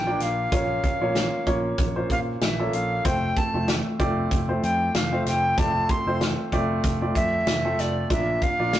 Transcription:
Already playing: A#1 A#3 D4 F4 G4 D5 G5
0.07 A#3 D4 F4 D5
0.16 G5
0.20 A#1 F5, snare, closed hi-hat
0.52 A#1 A#2 A#3 C#4 F4 C#5, kick, closed hi-hat
0.84 kick, closed hi-hat
1.01 A#1 A#3 C#4 F4 C#5
1.15 snare, closed hi-hat
1.47 A#1 A#3 C#4 F4 C#5, kick, closed hi-hat
1.78 A#1, kick, closed hi-hat
1.96 A#3 C#4 F4 C5
2.10 A#2 F5, kick, closed hi-hat
2.41 A#1 E5, snare, closed hi-hat
2.59 A#3 C#4 F4 A4
2.73 A#1 F5, closed hi-hat
3.05 F1 A3 C4 F4 C5 G5, kick, closed hi-hat
3.36 A5, kick, closed hi-hat
3.54 F1 A3 C4 F4 A4
3.68 snare, closed hi-hat
3.99 F1 A3 C4 F4 D5, kick, closed hi-hat
4.31 F1, kick, closed hi-hat
4.49 A3 C4 F4 C5
4.63 F2 G5, closed hi-hat
4.94 F1 F5, snare, closed hi-hat
5.12 A3 C4 F4 C5
5.26 F1 G5, snare, closed hi-hat
5.58 F1 A3 C4 F4 D5 A5, kick, closed hi-hat
5.89 C6, kick, closed hi-hat
6.07 F1 A3 C4 F4 C5
6.21 snare, closed hi-hat
6.52 F1 A3 C4 F4 D5, kick, closed hi-hat
6.84 F1, kick, closed hi-hat
7.02 A3 C4 F4 D5
7.15 F2 E5, kick, closed hi-hat
7.47 F1, snare, closed hi-hat
7.65 A3 C4 F4 A4
7.78 F1 D5, snare, closed hi-hat
8.10 A#1 A#2 A#3 D4 F4 D5 E5, kick, closed hi-hat
8.42 F5, kick, closed hi-hat
8.60 A#1 A#3 D4 F4 D5
8.73 snare, closed hi-hat

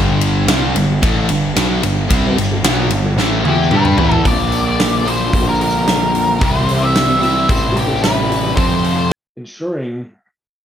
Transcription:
Already playing: G1 G2 D3 G3
0.21 ride
0.47 C2 C3 G3 C4, snare, ride
0.75 G1 G2 D3, ride
1.02 A1 A2 E3 A3, kick, ride
1.29 G1 G2 D3, ride
1.56 B1 B2 F#3 B3, snare, ride
1.82 G1 G2 D3, ride
2.09 C2 C3 G3 C4, kick, ride
2.37 G1 G2 D3, ride
2.63 B1 B2 F#3 B3, snare, ride
2.90 G1 G2 D3, ride
3.17 A1 A2 E3 A3, snare
3.44 E2 E3 B3 E4, high tom
3.49 G4
3.71 G2 G3 D4 G4, mid tom
3.75 B4
3.85 mid tom
3.98 E2 E3 B3 E4, floor tom
4.12 floor tom
4.24 A#1 A#2 D3 A#3 D4 D5, kick, open hi-hat
4.28 F4
4.52 open hi-hat
4.69 D5
4.80 snare, open hi-hat
5.05 A#2 D3 A#3 D4 F4 C5, open hi-hat
5.33 A#1, kick, open hi-hat
5.49 A#4
5.61 A#4, open hi-hat
5.87 snare, open hi-hat
6.15 open hi-hat
6.39 C2 C3 E3 G3 C4 E4, kick, open hi-hat
6.43 C5
6.69 open hi-hat
6.83 E5
6.95 snare, open hi-hat
7.21 C3 E3 G3 C4 E4 E5, open hi-hat
7.49 A1 C5, kick, open hi-hat
7.76 G4, open hi-hat
8.03 B4, snare, open hi-hat
8.32 open hi-hat
8.55 F2 C3 F3 A3 C4 F4 C5, kick, open hi-hat
8.84 open hi-hat
8.97 C5

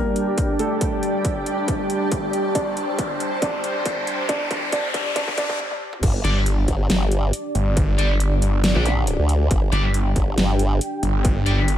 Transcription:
Already playing: G3 A#3 D4 G4 A#4 D5 G5, riser
0.16 closed hi-hat
0.22 A5
0.38 kick, closed hi-hat
0.59 A3 A4, closed hi-hat
0.81 kick, closed hi-hat
1.03 closed hi-hat
1.25 kick, closed hi-hat
1.46 closed hi-hat
1.68 kick, closed hi-hat
1.90 closed hi-hat
2.12 kick, closed hi-hat
2.33 closed hi-hat
2.55 D4 C5 D5, kick, closed hi-hat
2.77 closed hi-hat
2.99 kick, closed hi-hat
3.20 closed hi-hat
3.42 D4 D5, kick, closed hi-hat
3.64 closed hi-hat
3.86 kick, closed hi-hat
4.07 closed hi-hat
4.29 D4 D5, kick, closed hi-hat
4.51 kick, closed hi-hat
4.72 D4 D5, kick, closed hi-hat
4.94 kick, closed hi-hat
5.16 D4 D5, kick, closed hi-hat
5.28 kick
5.38 D4 D5, kick, closed hi-hat
5.50 kick
5.59 high tom
5.71 high tom
5.93 mid tom
6.03 G1 D4 G4 D5, kick, closed hi-hat, crash
6.24 G1 G3 D4 D5, closed hi-hat
6.46 closed hi-hat
6.68 G1, kick, closed hi-hat
6.90 G1, snare, closed hi-hat
7.12 closed hi-hat
7.33 closed hi-hat
7.55 G1, closed hi-hat
7.77 kick, closed hi-hat
7.98 G1 G3 D4 D5, closed hi-hat
8.20 closed hi-hat
8.42 G1, closed hi-hat
8.64 snare, closed hi-hat
8.75 A#1 G3 D4 D5
8.86 closed hi-hat, zap
9.07 closed hi-hat
9.19 D2
9.29 closed hi-hat
9.51 G1 G5, kick, closed hi-hat
9.72 G1 G3 D4 D5, closed hi-hat
9.94 closed hi-hat
10.16 G1, kick, closed hi-hat
10.38 G1, snare, closed hi-hat
10.59 closed hi-hat
10.81 closed hi-hat
11.03 G1, closed hi-hat
11.25 kick, closed hi-hat
11.46 G1 G3 D4 D5, closed hi-hat
11.68 closed hi-hat

